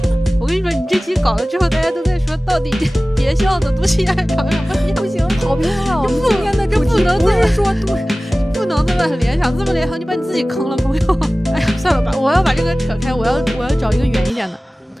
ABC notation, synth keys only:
X:1
M:4/4
L:1/8
Q:1/4=134
K:Am
V:1 name="Synth keys"
z8 | z8 | A,, E, A, C2 C A, E, | E, ^G, B, E2 E B, G, |
A,, E, A, C2 C A, E, | E, G, B, E2 E B, G, | A,, E, A, C2 C A, E, | E, ^G, B, E2 E B, G, |]